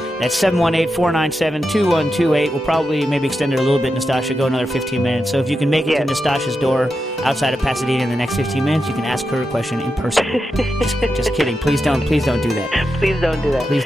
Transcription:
Already playing: A3 D4 F#4 C5
0.23 B4
0.51 A2
1.06 A3 D4 F#4
1.62 G2 D5
1.84 C5
1.91 B4
2.18 B3 D4 G4
2.46 A4
2.73 D3 B4
3.01 A4
3.29 B3 D4 G4 B4
3.57 C5
3.85 C3
4.13 B4
4.41 C4 E4 G4 A4
4.70 B4
4.96 G2
5.52 C4 E4 G4
6.08 D3 D5
6.29 C5
6.35 B4
6.64 A3 D4 F#4
6.90 A4
7.18 A2 B4
7.26 A4
7.31 B4
7.44 A4
7.59 G4
7.75 A3 D4 F#4
8.00 A4
8.28 G2 G4
8.35 G4
8.44 G4
8.51 G4
8.60 G4
8.67 G4
8.75 G4
8.82 G3 G4
8.86 A3 B3 G4
8.96 G4
9.05 G4
9.13 G4
9.20 G4
9.28 G4
9.36 G4
9.42 D3 G4
9.51 G4
9.59 G4
9.66 G4
9.73 G4
9.80 G4
9.98 G3 A3 B3
10.53 G1 G3 D5
10.83 B4
11.08 D4 G4 B4
11.39 A4
11.64 D2 D3 B4
11.94 A4
12.19 D4 G4 B4
12.50 C5
12.75 E1 E3
13.06 B4
13.30 E4 G#4 A4 B4
13.52 C5
13.60 B4

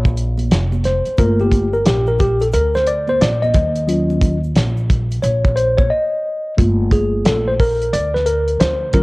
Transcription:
Already playing: A#1
0.05 kick, shaker
0.17 closed hi-hat, shaker
0.38 closed hi-hat, high conga, shaker
0.51 F1, snare, closed hi-hat, shaker
0.72 high conga, shaker
0.84 C5, snare, closed hi-hat, low conga, shaker
1.06 muted upright bass stroke, closed hi-hat, shaker
1.18 G1 A3 A#3 F4 A#4, kick, closed hi-hat, shaker
1.40 G4, high conga, shaker
1.52 kick, closed hi-hat, shaker
1.73 A#4, shaker
1.86 A#1 G4, snare, closed hi-hat, shaker
2.07 A#4, shaker
2.19 G4, kick, closed hi-hat, low conga, shaker
2.40 A4, closed hi-hat, shaker
2.52 D2 A#4, closed hi-hat, shaker
2.74 C5, snare, shaker
2.86 D5, closed hi-hat, shaker
3.07 C5, high conga, shaker
3.21 A#1 D5, snare, closed hi-hat, shaker
3.42 D#5, high conga, shaker
3.54 D#2, kick, closed hi-hat, low conga, shaker
3.76 closed hi-hat, shaker
3.87 F#3 C#4 F4, closed hi-hat, shaker
4.10 high conga, shaker
4.21 kick, closed hi-hat, shaker
4.44 shaker
4.56 A#1, snare, closed hi-hat, high conga, shaker
4.77 shaker
4.90 kick, closed hi-hat, low conga, shaker
5.11 closed hi-hat, shaker
5.22 A#1 C#5, closed hi-hat, shaker
5.45 kick, shaker
5.56 C5, closed hi-hat, shaker
5.77 C#5, kick, high conga, shaker
5.90 D#5
6.57 G1 A3 A#3 F4, kick, closed hi-hat
6.91 G#4, kick, closed hi-hat
7.25 A#1 A4, snare, closed hi-hat
7.48 C5
7.60 A#4, kick, open hi-hat
7.82 closed hi-hat
7.93 D2 D5, closed hi-hat
8.14 B4, snare
8.26 A#4, closed hi-hat
8.48 closed hi-hat
8.60 D2 C5, snare, closed hi-hat
8.93 D#2 F#3 C#4 F4 A#4, kick, closed hi-hat

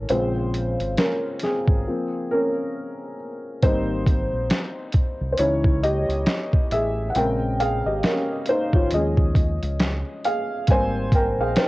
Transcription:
Already playing: E3 C#4 D#4 E4 A4 A#4 C#5
0.09 A#1 C#3 G#3 C4 F4 C5, closed hi-hat
0.54 closed hi-hat
0.79 G#1, closed hi-hat
0.98 C#4 A#4, snare, closed hi-hat
1.39 snare, closed hi-hat
1.44 C4 G#4
1.68 G#1, kick
1.88 F3 A#3 C4
2.31 C#4 A#4
3.62 G#1 G3 A#3 C4 D#4 C5, kick, closed hi-hat
4.06 kick, closed hi-hat
4.33 A#1
4.50 snare, closed hi-hat
4.92 kick, closed hi-hat
5.21 C2
5.33 C5
5.38 C#2 E3 C#4 D#4 E4 C#5, closed hi-hat
5.64 kick
5.84 G4 D#5, closed hi-hat
6.09 C#2, closed hi-hat
6.26 snare, closed hi-hat
6.53 kick
6.71 A1 G#4 E5, closed hi-hat
7.10 F#5
7.15 A#1 C#3 G#3 C4 A#4 G5, closed hi-hat
7.60 G#4 F5, closed hi-hat
7.86 G#1 G4 D#5
8.03 C#4 A#4, snare, closed hi-hat
8.46 C5, closed hi-hat
8.50 D#4
8.73 G#1 F4 C#5, kick
8.91 D#2 F3 G#3 C#4 G#4 D#5, closed hi-hat
9.17 kick
9.35 kick, closed hi-hat
9.62 C#2, closed hi-hat
9.80 snare, closed hi-hat
10.25 G#4 F5, closed hi-hat
10.67 G#1 G3 A#3 C4 G#5, kick, closed hi-hat
10.71 C5
11.12 A#4 G5, kick, closed hi-hat
11.38 A#1 G#4 F5
11.56 D#4 C5, snare, closed hi-hat

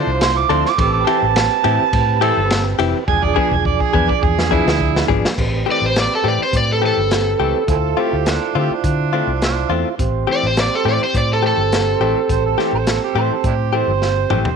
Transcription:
Already playing: F3 C4 D4 E4 F4 C5
0.07 C2
0.21 C6, snare, ride
0.38 D6
0.49 D2 F3 C4 D4 A4 C6, ride
0.66 D6, snare
0.78 A1 C4 G4 A4 B4 D6, kick, ride
0.93 D6
1.07 E3 C4 E4 G4 A5, ride
1.22 A1
1.36 snare, ride
1.64 A2 E3 C4 E4 G4, ride
1.80 muted fingered electric bass stroke
1.93 A2, kick, ride
2.21 E3 C4 E4 G4 A4, ride
2.37 G1
2.50 snare, ride
2.79 F1 E3 C4 E4 G4, ride
3.07 E1 F3 D4 F4 G#4 G#5, kick
3.23 D5, kick
3.36 F3 B3 D4 G#4, kick
3.51 E1 G#5, kick
3.65 D5, kick
3.80 G#4, kick
3.93 E2 F3 B3 D4 G#4 G#5, kick
4.09 D5, muted fingered electric bass stroke, kick
4.23 E2 G#4, kick
4.39 snare
4.51 F3 B3 D4 E4 G#4, kick
4.66 D2, snare
4.80 kick
4.96 snare
5.08 G#1 F3 B3 D4 G#4, kick
5.25 snare
5.37 A1 C4 G4 B4, kick, crash
5.66 E3 A3 C4 G4
5.71 D5
5.82 A1
5.86 C5
5.96 snare, closed hi-hat
6.00 D5
6.15 A4
6.24 A2 E3 A3 C4 G4
6.28 D5
6.39 muted fingered electric bass stroke
6.43 C5
6.53 A2, kick, closed hi-hat
6.57 D5
6.72 A4
6.82 E3 A3 C4 G4
6.86 A4
6.97 G1
7.11 snare, closed hi-hat
7.39 C#2 E3 A3 C4 G4
7.67 D2 C4 E4 F4 A4 C5, kick, closed hi-hat
7.97 A3 C4 F4 G4
8.13 D2
8.26 D4, snare, closed hi-hat
8.55 D3 A3 C4 F4 G4
8.70 D4, muted fingered electric bass stroke
8.84 D3, kick, closed hi-hat
9.13 A3 C4 F4
9.27 C2
9.42 D4, snare, closed hi-hat
9.69 E2 A3 C4 F4
9.98 A1 C4 G4 C5, kick, closed hi-hat
10.27 E3 A3 C4 G4
10.32 D5
10.43 A1 C5
10.57 D5, snare, closed hi-hat
10.75 A4
10.85 A2 E3 A3 C4 G4
10.89 D5
11.00 C5, muted fingered electric bass stroke
11.14 A2 D5, kick, closed hi-hat
11.33 A4
11.43 E3 A3 C4 G4 A4
11.57 G1
11.72 snare, closed hi-hat
12.00 A1 E3 A3 C4 G4
12.29 A1 C5, kick, closed hi-hat
12.46 A4
12.58 E3 A3 C4 G4, snare
12.73 A1 C5
12.87 A4, snare, closed hi-hat
13.04 G4
13.15 A2 E3 A3 C4 G4 C5
13.30 A4, muted fingered electric bass stroke
13.44 A2 D4 E4 G4, kick, closed hi-hat
13.73 E3 A3 C4 G4 C5
13.88 G1
14.02 snare
14.30 A1 E3 A3 C4 G4, mid tom
14.45 floor tom

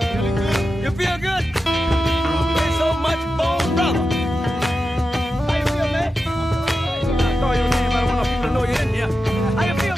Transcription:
Already playing: A#3 C4 D4
0.10 A1 G3
0.17 G3 B3
0.22 C#4
1.66 E4
1.87 C#2
3.40 C#4
3.59 D2 D3 F#3
3.65 B3
3.69 E4
5.33 A1
5.39 D4
6.26 E4
6.87 C#4
7.04 E1 E3 B3 D4
7.09 B3 G4
8.48 G#1
8.75 A1 G#3
8.81 A3
9.30 G3
9.36 B3
9.69 C#4

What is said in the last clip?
Feeling good. You feel good? good. There's so much bone, brother. How you feel, man? I feel all right. I call your name. I don't want no people to know you're in here. How you feel,